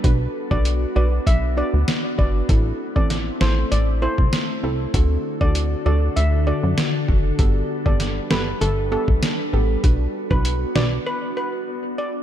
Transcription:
<<
  \new Staff \with { instrumentName = "Steel pan" } { \time 4/4 \key b \phrygian \tempo 4 = 98 r8. d''16 r8 d''16 r16 e''16 r16 d''16 r8. d''16 r16 | r8. d''16 r8 c''16 r16 d''16 r16 c''16 r4 r16 | r8. d''16 r8 d''16 r16 e''16 r16 d''16 r4 r16 | r8. d''16 r8 b'16 r16 a'16 r16 a'16 r4 r16 |
r8. b'16 r8 d''16 r16 b'16 r16 b'16 r8. d''16 r16 | }
  \new Staff \with { instrumentName = "Synth pluck" } { \time 4/4 \key b \phrygian <d' fis' b'>8. <d' fis' b'>8. <d' fis' b'>8 r8 <d' fis' b'>16 r8. <d' fis' b'>8 | <c' e' a'>8. <c' e' a'>8. <c' e' a'>8 r8 <c' e' a'>16 r8. <c' e' a'>8 | <d' fis' a'>8. <d' fis' a'>8. <d' fis' a'>8 r8 <d' fis' a'>16 r8. <d' fis' a'>8 | <b g' a'>8. <b g' a'>8. <b g' a'>8 r8 <b g' a'>16 r8. <b g' a'>8 |
<d' fis' b'>8. <d' fis' b'>8. <d' fis' b'>8 r2 | }
  \new Staff \with { instrumentName = "Ambient pad" } { \time 4/4 \key b \phrygian << { <d' fis'>1 | <c' e'>1 | <d fis' a'>1 | <g b'>1 |
fis'1 | } \\ { b1 | a1 | d'1~ | d'1 |
b1 | } >> }
  \new Staff \with { instrumentName = "Analog synth bass" } { \clef bass \time 4/4 \key b \phrygian b,,8 r16 b,,8. b,,8 b,,8. d,16 r8 g,,8 | a,,8 r16 a,,8. a,,8 a,,8. c,16 r8 c,8 | d,8 r16 d,8. d,8 d,8. fis,16 r8 fis,,8 | g,,8 r16 g,,8. g,,8 g,,8. b,,16 r8 a,,8 |
b,,8 r16 b,,8. b,,8 r2 | }
  \new DrumStaff \with { instrumentName = "Drums" } \drummode { \time 4/4 <hh bd>8. bd16 hh4 <hh bd>4 <hh sn>8 bd8 | <hh bd>8. bd16 <hh sn>8 sn8 hh8. bd16 <hh sn>4 | <hh bd>8. bd16 hh4 hh4 <hh sn>8 bd8 | <hh bd>8. bd16 <hh sn>8 sn8 hh8. bd16 <hh sn>4 |
<hh bd>8. bd16 hh8 sn8 r4 r4 | }
>>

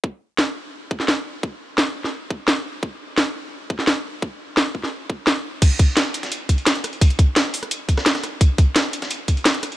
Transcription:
\new DrumStaff \with { instrumentName = "Drums" } \drummode { \time 4/4 \tempo 4 = 172 bd4 sn4 r8 bd16 sn16 sn4 | bd4 sn8. sn16 r8 bd8 sn4 | bd4 sn4 r8 bd16 sn16 sn4 | bd4 sn8 bd16 sn16 r8 bd8 sn4 |
<cymc hh bd>8 <hh bd>8 <hh sn>8 hh16 <hh sn>16 hh8 <hh bd>16 hh16 <hh sn>16 hh16 <hh ss>16 hh16 | <hh hho bd>16 hh16 <hh bd>8 <hh sn>8 <hh hho>16 <hh ss>16 hh8 <hh bd>16 <ss sn>16 <hh sn>16 <hh ss sn>16 <hh ss>8 | <hh bd>8 <hh bd>8 <hh sn>8 hh16 <hh sn>16 hh8 <hh bd>16 hh16 <hh sn>16 hh16 <hh ss>16 hh16 | }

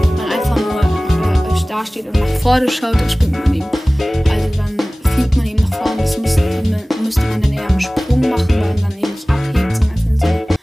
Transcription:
<<
  \new Staff \with { instrumentName = "Clean electric guitar" } { \time 4/4 \key fis \minor \tempo 4 = 113 r8 <d' gis' cis'' fis''>8 r16 <d' gis' cis'' fis''>16 r16 <d' gis' cis'' fis''>16 <d' gis' cis'' gis''>16 <d' gis' cis'' fis''>16 r4. | <e' a' cis'' fis''>8 r4 <e' a' cis'' fis''>16 r8 <e' a' cis'' fis''>16 r16 <e' a' cis'' fis''>16 r8 <e' a' cis'' fis''>8 | <e' a' cis'' fis''>16 r4 r16 <e' a' cis'' fis''>16 r4 <e' a' cis'' fis''>8 <e' a' cis'' fis''>16 r16 <e' a' cis'' fis''>16 | <e' a' cis'' fis''>8 r4 <e' a' cis'' fis''>16 r8 <e' a' cis'' fis''>8 <e' a' cis'' fis''>16 r8 <e' a' cis'' fis''>16 r16 |
<e' a' cis'' fis''>8 r4 <e' a' cis'' fis''>8 <e' a' cis'' fis''>8 r8. <e' a' cis'' fis''>8 <e' a' cis'' fis''>16 | }
  \new Staff \with { instrumentName = "Tonewheel organ" } { \time 4/4 \key fis \minor fis'8 b'8 gis'8 fis'4. r4 | r1 | r1 | r1 |
r1 | }
  \new Staff \with { instrumentName = "String section" } { \clef bass \time 4/4 \key fis \minor <d fis gis cis'>1 | r1 | r1 | r1 |
r1 | }
  \new Staff \with { instrumentName = "Fingered electric bass" } { \clef bass \time 4/4 \key fis \minor e,16 r8 cis,16 r8 e,16 r16 e16 fis,16 r16 e,16 r4 | fis,,8 fis,,16 r8. a,,8 e,16 r16 fis,16 r8 cis,16 r16 eis,,16 | fis,,8 fis,,16 r8. b,,8 cis,16 r16 fis,16 r8 fis,,16 r16 eis,,16 | fis,8 fis,16 r8. a,8 cis16 r16 fis16 r8 cis16 r16 eis,16 |
fis,8 fis,16 r8. cis8 fis16 a,16 r16 a,,16 cis,16 e,16 r16 fis,16 | }
  \new DrumStaff \with { instrumentName = "Drums" } \drummode { \time 4/4 <hh bd>16 <hh sn>16 hh16 hh16 sn16 hh16 <hho bd>16 hh16 <hh bd>16 hh16 <hh bd>16 hh16 r4 | <hh bd>16 <hh sn>16 hh16 hh16 sn16 hh16 <hho bd>16 hh16 <hh bd>16 hh16 <hh bd>16 hh16 sn16 <hh bd>16 hh16 hh16 | <hh bd>16 <hh sn>16 hh16 hh16 sn16 hh16 <hho bd>16 hh16 <hh bd>16 hh16 <hh bd>16 hh16 sn16 hh16 hh16 hh16 | <hh bd>16 <hh sn>16 hh16 hh16 sn16 hh16 <hho bd>16 hh16 <hh bd>16 hh16 <hh bd>16 hh16 sn16 <hh bd>16 hh16 hh16 |
<hh bd>16 <hh sn>16 hh16 hh16 sn16 hh16 <hho bd>16 hh16 <hh bd>16 hh16 <hh bd>16 hh16 r16 sn8 sn16 | }
>>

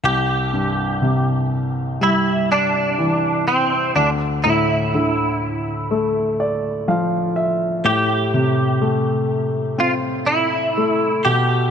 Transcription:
<<
  \new Staff \with { instrumentName = "Clean electric guitar" } { \time 4/4 \key a \minor \tempo 4 = 62 g'4. r8 e'8 d'4 c'8 | d'8 e'2 r4. | g'2 f'8 e'4 g'8 | }
  \new Staff \with { instrumentName = "Grand piano" } { \time 4/4 \key a \minor r1 | r2 r8 d''8 f''8 e''8 | r1 | }
  \new Staff \with { instrumentName = "Grand piano" } { \clef bass \time 4/4 \key a \minor c,8 g,8 c4 g4 e4 | d,8 a,8 d4 a4 f4 | a,8 c8 a4 c'4 a8 b,8 | }
>>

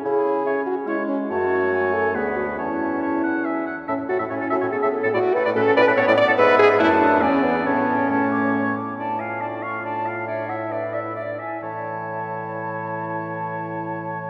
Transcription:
<<
  \new Staff \with { instrumentName = "Flute" } { \time 3/4 \key a \major \tempo 4 = 139 r4 e''8. r16 e''8. r16 | a''4 gis''4 fis''4 | a''2 gis''8 r8 | a''16 r16 cis''16 a''16 e''16 cis''16 a''16 e''16 cis''16 a''16 r16 cis''16 |
b''16 r16 fis''16 b''16 a''16 fis''16 b''16 a''16 fis''16 b''16 r16 fis''16 | b''4 a''4 gis''4 | a''4 a''8 d'''8 cis'''8 d'''8 | a''8 gis''8 a''8 cis'''8 a''4 |
e''8 fis''8 e''8 d''8 e''8 gis''8 | a''2.~ | a''2. | }
  \new Staff \with { instrumentName = "Oboe" } { \time 3/4 \key a \major r4 cis''8. r16 cis''8. r16 | cis''2 b'4 | cis''4 cis''8 fis''8 e''8 fis''8 | e''16 r16 a'16 e''16 cis''16 a'16 e''16 cis''16 a'16 e''16 r16 a'16 |
d''16 r16 a'16 d''16 b'16 a'16 d''16 b'16 a'16 d''16 r16 a'16 | e''4 fis''4 d''4 | cis''4 cis''4. r8 | d''8 f''8 d''8 f''8 d''8 f''8 |
d''8 e''8 d''8 e''8 d''8 e''8 | cis''2.~ | cis''2. | }
  \new Staff \with { instrumentName = "French horn" } { \time 3/4 \key a \major gis'4. fis'8 e'8 cis'8 | fis'4. a'8 gis'8 fis'8 | e'2~ e'8 r8 | cis'8 fis'8 e'8 fis'8 gis'8 a'8 |
fis'8 b'8 a'8 b'8 cis''8 d''8 | b'8 gis'8 e'8 d'8 cis'8 b8 | b4 a4. r8 | d'8 f'8 d'8 f'8 d'8 f'8 |
d'8 e'8 d'8 e'8 d'8 e'8 | e2.~ | e2. | }
  \new Staff \with { instrumentName = "Clarinet" } { \time 3/4 \key a \major e'4 cis'4 gis4 | a2 b4 | cis'2~ cis'8 r8 | r4 cis'4 b4 |
a4 cis'4 b4~ | b4 a4 b4 | cis'2~ cis'8 r8 | r4 f'2 |
cis''4 b'4 d''8 r8 | e'2.~ | e'2. | }
  \new Staff \with { instrumentName = "Bassoon" } { \clef bass \time 3/4 \key a \major cis8. r2 r16 | fis,2 d,4 | e,2~ e,8 r8 | a,16 r16 a,16 a,16 a,16 a,16 a,16 a,16 a,16 a,16 r16 a,16 |
a,16 r16 a,16 a,16 a,16 a,16 a,16 a,16 a,16 a,16 r16 a,16 | gis,4 fis,4 e,4 | a,2~ a,8 r8 | a,2.~ |
a,2~ a,8 r8 | a,2.~ | a,2. | }
>>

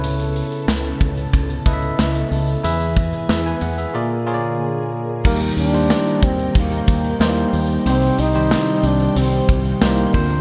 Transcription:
<<
  \new Staff \with { instrumentName = "String machine" } { \time 4/4 \key a \mixolydian \tempo 4 = 92 << { b1~ | b2 ais2 | \key c \minor bes'1 | c''2.~ c''8 d''8 | } \\ { <cis a'>1 | <e gis'>2 <d gis'>2 | <ees g''>1~ | <ees g''>2.~ <ees g''>8 <bes' c'''>8 | } >> }
  \new Staff \with { instrumentName = "Tine electric piano" } { \time 4/4 \key a \mixolydian << { r1 | r4 <gis' e''>16 <b' gis''>16 fis''16 <gis' e''>8 r4. r16 | \key c \minor r1 | r1 | } \\ { <e' a' b' cis''>4~ <e' a' b' cis''>16 r4 r16 <e' a' b' dis'' e''>4~ <e' a' b' dis'' e''>16 r16 | <e' gis' b' e''>4.~ <e' gis' b' e''>16 r16 <eis' gis' ais' d''>8 <eis' gis' ais' cis'' d''>4~ <eis' gis' ais' cis'' d''>16 r16 | <g bes ees' g' bes'>8 r16 <g bes g' c''>4.~ <g bes g' c''>16 r8 <g bes ees' g' c''>8. r16 | <g c' ees' g' c''>8 r16 <ees g c' g' c''>4.~ <ees g c' g' c''>16 r8 <g c' ees' g' c''>8 <c' d' f' bes' c''>8 | } >> }
  \new Staff \with { instrumentName = "Tine electric piano" } { \clef bass \time 4/4 \key a \mixolydian cis4 r2. | e4. r8 ais,4. r8 | \key c \minor ees4. r2 r8 | c4. r2 d8 | }
  \new Staff \with { instrumentName = "Flugelhorn" } { \time 4/4 \key a \mixolydian r1 | r1 | \key c \minor bes8 d'4 c'8 bes4 bes8. r16 | c'8 ees'4 d'8 c'8 r8 bes8. r16 | }
  \new Staff \with { instrumentName = "Overdriven electric guitar" } { \clef bass \time 4/4 \key a \mixolydian r1 | r1 | \key c \minor <ees bes>2 <ees bes ees'>2 | <c g c'>8 <g c'>4. <c g c'>4. <bes, f bes>8 | }
  \new Staff \with { instrumentName = "Fretless electric bass" } { \clef bass \time 4/4 \key a \mixolydian cis,4 cis,8 cis,8 cis,8 cis,8 cis,8 cis,8 | e,4 e,8 e,8 r2 | \key c \minor ees,8 ees,8. r16 ees,8 ees,8 ees,8 ees,8 ees,8 | c,8 c,8. r16 c,8 c,8 c,8 c,8 d,8 | }
  \new DrumStaff \with { instrumentName = "Drums" } \drummode { \time 4/4 hh16 hh16 hh16 hh16 <sn tamb>16 hh16 <hh bd>16 hh16 <hh bd>16 hh16 <hh bd>16 hh16 <sn tamb>16 hh16 hho16 hh16 | hh16 hh16 <hh bd>16 hh16 <sn tamb>16 hh16 hh16 hh16 r4 r4 | <cymc bd>16 hh16 hh16 hh16 <sn tamb>16 hh16 <hh bd>16 hh16 <hh bd>16 hh16 <hh bd>16 hh16 <sn tamb>16 hh16 hho16 hh16 | hh16 hh16 hh16 hh16 <sn tamb>16 hh16 hh16 hh16 hh16 hh16 <hh bd>16 hh16 <sn tamb>16 hh16 <hho bd>16 hh16 | }
>>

